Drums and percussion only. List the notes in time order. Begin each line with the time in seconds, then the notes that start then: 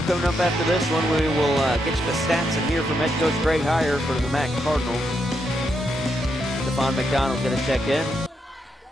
0.08 snare, open hi-hat
0.26 kick, crash
0.81 snare, open hi-hat
1.19 kick, open hi-hat
1.56 snare, open hi-hat
1.75 kick
1.94 kick, open hi-hat
2.32 snare, open hi-hat
2.69 kick, snare
3.06 snare
3.25 snare
3.44 kick, open hi-hat
3.63 open hi-hat
3.81 snare, open hi-hat
4.00 open hi-hat
4.19 kick, open hi-hat
4.38 open hi-hat
4.58 snare, open hi-hat
4.75 kick, open hi-hat
4.95 open hi-hat
5.13 open hi-hat
5.32 snare, open hi-hat
5.51 open hi-hat
5.68 kick, open hi-hat
5.88 open hi-hat
6.05 snare, open hi-hat
6.25 kick, open hi-hat
6.44 open hi-hat
6.62 open hi-hat
6.81 snare, open hi-hat
7.00 open hi-hat
7.18 kick, open hi-hat
7.37 open hi-hat
7.57 snare, open hi-hat
7.75 kick, open hi-hat
7.94 open hi-hat
8.14 open hi-hat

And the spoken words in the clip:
coming up after this one. We will uh, get you the stats and hear from head coach Greg Heyer for the Mac Cardinals. Stefan McDonald going to check in.